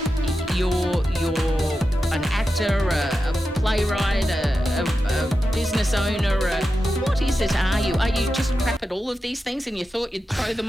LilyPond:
<<
  \new Staff \with { instrumentName = "Supersaw synth" } { \time 4/4 \key e \minor \tempo 4 = 137 e''8 r16 e''8 r16 e''8 r16 e''8 b'8 r16 d''8 | d''8 r16 d''8 r16 d''8 r16 d''8 b'8 r16 c''8 | dis''8 r16 dis''8 r16 dis''8 r16 dis''8 b'8 r16 c''8 | dis''8 r16 dis''8 r16 dis''8 r16 b'8 fis'8 r16 g'8 |
e''8 r16 e''8 r16 e''8 r16 e''8 c''8 r16 d''8 | }
  \new Staff \with { instrumentName = "Synth pluck" } { \time 4/4 \key e \minor e'16 d'16 g'16 e''16 b'16 e'16 e'16 d'16 g'16 e''16 b'16 e'16 e'16 d'16 g'16 e''16 | b'16 e'16 e'16 d'16 g'16 e''16 b'16 e'16 e'16 d'16 g'16 e''16 b'16 e'16 e'16 d'16 | dis'16 b'16 fis'16 b16 b16 a16 dis'16 b'16 fis'16 b16 b16 a16 dis'16 b'16 fis'16 b16 | b16 a16 dis'16 b'16 fis'16 b16 b16 a16 r16 b'16 b'16 b'16 fis16 fis16 fis'16 b16 |
c'16 b16 e'16 c''16 g'16 c'16 c'16 b16 e'16 c''16 g'16 c'16 c'16 b16 e'16 c''16 | }
  \new Staff \with { instrumentName = "Analog synth pad" } { \time 4/4 \key e \minor r1 | r1 | r1 | r1 |
<c c' e' g'>1 | }
  \new Staff \with { instrumentName = "Analog synth bass" } { \clef bass \time 4/4 \key e \minor r8 e,8 r8 e,8 r16 e,16 e,8 r8 e,8 | r8 e,8 r8 e,8 r16 e,16 e,8 r8 e,8 | r8 dis,8 r8 dis,8 r16 dis,16 dis,8 r8 dis,8 | r8 dis,8 r8 dis,8 r16 dis,,16 dis,,8 r8 dis,8 |
r8 c,8 r8 c,8 r16 c,16 c,8 r8 c,8 | }
  \new DrumStaff \with { instrumentName = "Drums" } \drummode { \time 4/4 <hh bd>16 hh16 hho16 hh16 <hc hh bd>16 hh16 hho16 hh16 <hh bd>16 hh16 hho16 hh16 <hc hh bd>16 hh16 hho16 hho16 | <hh bd>16 hh16 hho16 hh16 <hc hh bd>16 hho16 hho16 hh16 <hh bd>16 hh16 hho16 <hc hh>16 <hc hh bd>16 hh16 hho16 hh16 | <hh bd>16 hh16 hho16 hh16 <hc hh bd>16 hh16 hho16 hh16 <hh bd>16 hh16 hho16 hh16 <hc hh bd>16 hh16 hho16 hho16 | <hh bd>16 hh16 hho16 hh16 <hc hh bd>16 hho16 hho16 hh16 <hh bd>16 hh16 hho16 <hc hh>16 <hc hh bd>16 hh16 hho16 hh16 |
<hh bd>16 hh16 hho16 hh16 <hc hh bd>16 hh16 hho16 hh16 <hh bd>16 hh16 hho16 hh16 <hc hh bd>16 hh16 hho16 hho16 | }
>>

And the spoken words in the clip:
Y- You're you're an actor, a, a playwright, a, a, a business owner. A, what is it? Are you? Are you just crap at all of these things, and you thought you'd throw them